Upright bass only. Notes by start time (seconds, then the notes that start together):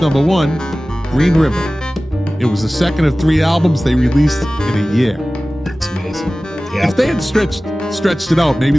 0.11 D2
0.88 G1
1.35 C2
2.12 G2
2.58 C2
3.35 G2
3.81 C2
4.58 G2
5.04 C2
5.80 G2
6.11 G2
6.26 F2
7.03 C2
7.50 F2
8.26 C2
8.57 A#1
8.72 C2